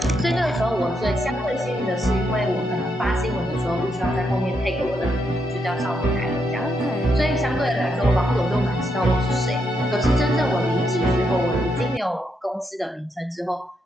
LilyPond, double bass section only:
\new Staff \with { instrumentName = "Double bass section" } { \clef bass \time 4/4 \key fis \phrygian \tempo 4 = 60 b,,16 r16 b,,16 r16 b,,16 r8. b,,16 r8. b,,16 r16 b,,16 r16 | b,,16 r16 b,,16 r16 b,,16 r8. b,,16 r8. b,,16 r16 b,,16 r16 | b,,16 r16 b,,16 r16 b,,16 r8. b,,16 r8. b,,16 r16 b,,16 r16 | }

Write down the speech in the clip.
所以那个时候我最相对幸运的是，因为我可能发新闻的时候必须要在后面 take 我的名字，就叫少女凯伦这样。OK，所以相对来说，网友就蛮知道我是谁。可是真正我离职之后，我已经没有公司的名称之后，